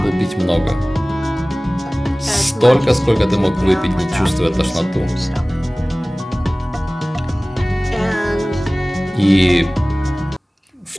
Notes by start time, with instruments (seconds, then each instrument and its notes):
Already playing: steel-string acoustic guitar C#3, cello F#4, ambient pad F#4 C#5 G#5
0.11 upright bass F#1, steel-string acoustic guitar F#3
0.26 steel-string acoustic guitar G#3, closed hi-hat, shaker
0.39 steel-string acoustic guitar F#3, cello D#4, closed hi-hat, shaker
0.54 upright bass F#1, steel-string acoustic guitar C#3, closed hi-hat
0.67 steel-string acoustic guitar G#2, glockenspiel C#6, low woodblock, shaker
0.81 steel-string acoustic guitar C#3, closed hi-hat, shaker
0.94 upright bass C#2, steel-string acoustic guitar G#2, cello E4, ambient pad E4, glockenspiel B5, kick, closed hi-hat, shaker
1.09 steel-string acoustic guitar G#3, closed hi-hat
1.22 steel-string acoustic guitar C#3, glockenspiel F#6, shaker
1.37 upright bass C#2, steel-string acoustic guitar E3, shaker
1.50 steel-string acoustic guitar G#3, cello C#4, closed hi-hat, shaker
1.64 upright bass B1, steel-string acoustic guitar E3, closed hi-hat
1.78 steel-string acoustic guitar C#3, shaker
1.92 upright bass C#2, steel-string acoustic guitar G#2, kick, closed hi-hat, shaker
2.05 steel-string acoustic guitar C#3, kick, cross-stick, closed hi-hat, shaker
2.19 closed hi-hat
2.26 closed hi-hat
2.33 upright bass C#2, steel-string acoustic guitar G#2, kick, closed hi-hat, low woodblock, shaker
2.40 closed hi-hat
2.47 steel-string acoustic guitar G#2, closed hi-hat, shaker
2.59 steel-string acoustic guitar G#3, cello C#4, glockenspiel B5, closed hi-hat, shaker
2.73 upright bass C#2, steel-string acoustic guitar G#3, closed hi-hat, low woodblock
2.88 steel-string acoustic guitar E3, glockenspiel B5, kick, shaker
3.02 steel-string acoustic guitar C#4, closed hi-hat, shaker
3.14 upright bass B1, steel-string acoustic guitar B2, cello D#4, ambient pad F#4 D#5 B5, synth texture F#5, kick, closed hi-hat, shaker
3.18 glockenspiel B5
3.29 steel-string acoustic guitar B3, closed hi-hat
3.43 steel-string acoustic guitar D#3, glockenspiel F#6, shaker
3.56 upright bass B1, steel-string acoustic guitar F#3, cello D#4, shaker
3.70 steel-string acoustic guitar B3, closed hi-hat, shaker
3.84 upright bass F#1, steel-string acoustic guitar F#3
3.97 steel-string acoustic guitar D#3, cello F#4, shaker
4.08 upright bass B1, steel-string acoustic guitar B2, closed hi-hat, shaker
4.12 shaker
4.17 shaker
4.25 steel-string acoustic guitar D#3, cello D#4, kick, cross-stick, closed hi-hat, shaker
4.39 closed hi-hat
4.52 upright bass B1, steel-string acoustic guitar F#3, cello D#4, shaker
4.66 steel-string acoustic guitar B3, closed hi-hat, shaker
4.79 steel-string acoustic guitar F#3, cello C#4, glockenspiel B6, closed hi-hat, shaker
4.93 upright bass B1, steel-string acoustic guitar D#3, closed hi-hat
5.07 steel-string acoustic guitar B2, shaker
5.21 steel-string acoustic guitar D#3, closed hi-hat, shaker
5.35 upright bass E1, steel-string acoustic guitar G#2, cello B3, ambient pad G#5, kick, closed hi-hat, shaker
5.49 steel-string acoustic guitar E3, closed hi-hat
5.63 steel-string acoustic guitar B2, shaker
5.76 upright bass E1, steel-string acoustic guitar D#3, shaker
5.90 steel-string acoustic guitar E3, closed hi-hat, shaker
6.04 upright bass B1, steel-string acoustic guitar D#3, closed hi-hat
6.18 steel-string acoustic guitar B2, glockenspiel C#6, shaker
6.32 upright bass E1, steel-string acoustic guitar G#2, kick, closed hi-hat, shaker
6.46 steel-string acoustic guitar B2, glockenspiel B5, kick, cross-stick, closed hi-hat, shaker
6.60 closed hi-hat
6.73 upright bass E1, steel-string acoustic guitar D#3, glockenspiel F#6, kick, low woodblock, shaker
6.87 steel-string acoustic guitar E3, closed hi-hat, shaker
7.01 steel-string acoustic guitar D#3, closed hi-hat, shaker
7.15 upright bass E1, steel-string acoustic guitar B2, closed hi-hat, low woodblock
7.28 steel-string acoustic guitar G#2, kick, shaker
7.42 steel-string acoustic guitar B2, closed hi-hat, shaker
7.56 upright bass F#1, steel-string acoustic guitar G#2, ambient pad F#4 C#5, cello F#4, kick, closed hi-hat, shaker
7.70 steel-string acoustic guitar G#3, closed hi-hat
7.84 steel-string acoustic guitar C#3, shaker
7.98 upright bass F#1, steel-string acoustic guitar F#3, shaker
8.11 steel-string acoustic guitar G#3, cello E4, glockenspiel B6, closed hi-hat, shaker
8.24 upright bass E1, steel-string acoustic guitar F#3
8.39 steel-string acoustic guitar C#3, shaker
8.52 upright bass F#1, steel-string acoustic guitar G#2, closed hi-hat, shaker
8.56 shaker
8.58 shaker
8.61 shaker
8.62 shaker
8.65 steel-string acoustic guitar C#3, cello F#4, kick, cross-stick, closed hi-hat, shaker
8.80 closed hi-hat
8.84 closed hi-hat
8.89 closed hi-hat
8.93 upright bass F#1, steel-string acoustic guitar F#3, shaker
9.07 steel-string acoustic guitar G#3, closed hi-hat, shaker
9.10 closed hi-hat
9.14 closed hi-hat
9.18 closed hi-hat
9.21 steel-string acoustic guitar F#3, closed hi-hat, shaker
9.23 cello F#4, closed hi-hat
9.25 closed hi-hat
9.28 closed hi-hat
9.30 closed hi-hat
9.32 upright bass F#1, steel-string acoustic guitar C#3, closed hi-hat
9.48 steel-string acoustic guitar G#2, glockenspiel C#6, low woodblock, shaker
9.62 steel-string acoustic guitar C#3, closed hi-hat, shaker
9.76 upright bass C#2, steel-string acoustic guitar G#2, ambient pad E3, cello D#4, glockenspiel B5, kick, closed hi-hat, shaker
9.90 steel-string acoustic guitar G#3, closed hi-hat
10.02 steel-string acoustic guitar C#3, glockenspiel F#6, shaker
10.18 upright bass C#2, steel-string acoustic guitar E3, closed hi-hat, shaker
10.32 steel-string acoustic guitar G#3, cello E4, closed hi-hat, shaker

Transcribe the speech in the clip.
был пить много. Столько, сколько ты мог выпить, не чувствуя тошноту. И в